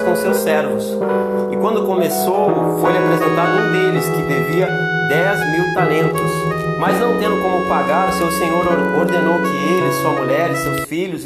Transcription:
Already playing: A3 G#4 B4 C#5
0.03 B4
0.28 G#3 G4 A#4 B4
0.36 C5
1.01 G3 F#4 A4 A#4
1.09 B4
1.98 E5
2.11 F#5
2.34 D5
2.48 E3 D#4 F#4 G#4
2.84 E3 D#4 F#4 B4 C#5
3.20 C#5 D#5
3.44 F#5
3.57 D#5
3.94 D#3 E3 F#4 G#4 E5
4.30 E5
4.62 F5
4.67 F#5
5.41 G#5
5.77 D#3 E3 F#4 G4 E5
5.86 G#4
6.14 C#5
6.50 D#5
6.86 F#3 C#4 E4 G#4 A4 B4 D#5
7.24 C#5
8.70 F#3 C#4 E4 G#4 A4 B4
9.07 B4
9.44 C#5
9.80 C#3 C#4 E4 B4
10.16 D#5
10.53 E5

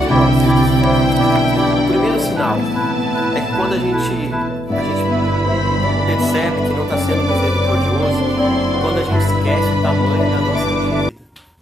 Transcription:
Already playing: A3 C4 D4 E4 F#4 D5 E5
0.09 C2 C3 D3 E3 D4 E4 D5 E5 G5
0.28 D4
0.45 E4 D5 G5
0.64 D4
0.82 E4 G4 C5 D5 E5 G5
1.01 D4
1.19 B1 B2 C4 E4 D5 E5 G5
1.37 D4
1.57 E4 G4 D5 G5
1.76 D4
1.96 G3 E4 C5 D5 E5 G5
2.17 D5
2.36 A1 A2 B3 E4 B4 A5
2.56 B3
2.75 B2 C4 E4 B4 A5
2.95 B3
3.14 E4 A4 B4 E5 A5
3.33 B3
3.52 B1 B2 A3 E4 B4 E5 A5
3.73 B3
3.92 A3 E4 A4 B4 A5
4.11 B3
4.31 E3 E4 B4 E5 A5
4.50 B4
4.70 G1 G2 B2 E3 B3 E4 D5 E5 B5
4.89 D4 B4
5.08 B3 B4 D5 E5
5.27 B4 E5
5.46 B3 G4 C5 E5
5.64 B4 B5
5.82 B3 D4 D5 E5 E6
6.00 B4
6.18 B3 B4 E5
6.22 E5
6.36 B4 E5
6.54 B3 A4 B4
6.59 E5
6.74 B3 B4
6.91 F#1 F#2 D3 C4 D4 D5 D6
7.10 C4 C5
7.28 C4 A4 B4 D5
7.46 C5 D5
7.65 C4 C5 D5
7.83 C5 A5
8.01 C4 D4 D5 C6 D6
8.20 C5 A5
8.38 C4 E4 C5 D5
8.57 C5 D5
8.75 C4 F#4 A4 B4 D5
8.93 C4 C5
9.10 G1 G2 E3 D4 E4 B4 E5 B5
9.28 B2 B4
9.46 D4 E4 E5
9.66 D5
9.83 B3 D4 E5
10.01 E5
10.18 D4 D5 E5 B5 D6
10.37 B4 E5
10.54 B3 D4 G4 E5 D6
10.74 D5
10.91 D4 E4 A4 E5 D6

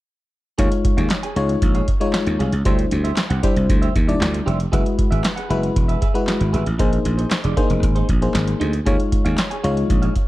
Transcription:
0.58 D#2 G#3 D#4 F4 G#4 C#5 F5, kick, closed hi-hat
0.71 muted clean electric guitar stroke, closed hi-hat
0.84 muted clean electric guitar stroke, kick, closed hi-hat
0.97 D#2 G#4 C#5 F5, closed hi-hat
1.10 muted clean electric guitar stroke, snare, clap, closed hi-hat
1.23 G#4 C#5 G#5, closed hi-hat
1.36 C#2 G#3 D#4 F4 G#4 C#5 F5, closed hi-hat
1.49 muted clean electric guitar stroke, closed hi-hat
1.62 A#1, muted clean electric guitar stroke, kick, closed hi-hat
1.75 G#4 C#5 F5, closed hi-hat
1.88 muted clean electric guitar stroke, kick, closed hi-hat
2.00 G#3 D#4 F4 C#5, muted clean electric guitar stroke, closed hi-hat
2.13 muted clean electric guitar stroke, snare, clap, closed hi-hat
2.27 D#2, muted clean electric guitar stroke, closed hi-hat
2.39 C2 G#4 C#5 F5, closed hi-hat
2.52 C#2, muted clean electric guitar stroke, closed hi-hat
2.65 D2 G3 D4 E4 G4 C5 E5, kick, closed hi-hat
2.78 muted clean electric guitar stroke, closed hi-hat
2.91 D2, muted clean electric guitar stroke, closed hi-hat
3.04 G4 C5 E5, closed hi-hat
3.16 muted clean electric guitar stroke, snare, clap, closed hi-hat
3.30 C2 G4 C5 F#5, closed hi-hat
3.43 G3 D4 E4 G4 C5 E5, kick, closed hi-hat
3.56 C2, muted clean electric guitar stroke, closed hi-hat
3.69 D2, muted clean electric guitar stroke, kick, closed hi-hat
3.82 G4 C5 E5, closed hi-hat
3.95 D#2, muted clean electric guitar stroke, kick, closed hi-hat
4.08 G3 D4 E4 D5, muted clean electric guitar stroke, closed hi-hat
4.21 D2, muted clean electric guitar stroke, snare, clap, closed hi-hat
4.34 muted clean electric guitar stroke, closed hi-hat
4.46 F1 G4 C5 E5, closed hi-hat
4.59 muted clean electric guitar stroke, closed hi-hat
4.72 F#1 G#3 E4 F#4 G#4 B4 E5, kick, closed hi-hat
4.85 muted clean electric guitar stroke, closed hi-hat
4.98 muted clean electric guitar stroke, kick, closed hi-hat
5.11 G#1 G#4 B4 E5, closed hi-hat
5.24 snare, clap, closed hi-hat
5.36 G#4 B4 F#5, closed hi-hat
5.49 F#1 G#3 E4 F#4 G#4 B4 E5, closed hi-hat
5.62 muted clean electric guitar stroke, closed hi-hat
5.75 E1, muted clean electric guitar stroke, kick, closed hi-hat
5.88 G#4 B4 E5, closed hi-hat
6.01 G#4 B4 E5, kick, closed hi-hat
6.14 G#3 E4 F#4 B4, muted clean electric guitar stroke, closed hi-hat
6.27 muted clean electric guitar stroke, snare, clap, closed hi-hat
6.41 G#1, muted clean electric guitar stroke, closed hi-hat
6.53 G#1 G#4 B4 E5, closed hi-hat
6.66 A1, muted clean electric guitar stroke, closed hi-hat
6.79 A#1 A#3 D#4 G#4 C5, kick, closed hi-hat
6.92 muted clean electric guitar stroke, closed hi-hat
7.05 A#1, muted clean electric guitar stroke, closed hi-hat
7.18 D#4 G#4 C5, closed hi-hat
7.31 snare, clap, closed hi-hat
7.44 F1 D#4 G#4 D5, closed hi-hat
7.56 A#3 D4 D#4 G#4 C5, kick, closed hi-hat
7.63 D#4
7.69 F1, muted clean electric guitar stroke, closed hi-hat
7.83 G#1, muted clean electric guitar stroke, kick, closed hi-hat
7.95 D#4 G#4 C5, closed hi-hat
8.08 A#1, muted clean electric guitar stroke, kick, closed hi-hat
8.21 A#3 D#4 G#4 C5, muted clean electric guitar stroke, closed hi-hat
8.34 G#1, muted clean electric guitar stroke, snare, clap, closed hi-hat
8.47 muted clean electric guitar stroke, closed hi-hat
8.60 D2 D#4 G#4 C5, closed hi-hat
8.73 muted clean electric guitar stroke, closed hi-hat
8.85 D#2 G#3 D#4 F4 G#4 C#5 F5, kick, closed hi-hat
8.99 muted clean electric guitar stroke, closed hi-hat
9.12 muted clean electric guitar stroke, kick, closed hi-hat
9.25 D#2 G#4 C#5 F5, closed hi-hat
9.38 snare, clap, closed hi-hat
9.50 G#4 C#5 G#5, closed hi-hat
9.63 C#2 G#3 D#4 F4 G#4 C#5 F5, closed hi-hat
9.77 muted clean electric guitar stroke, closed hi-hat
9.90 A#1, muted clean electric guitar stroke, kick, closed hi-hat
10.02 G#4 C#5 F5, closed hi-hat
10.15 muted clean electric guitar stroke, kick, closed hi-hat

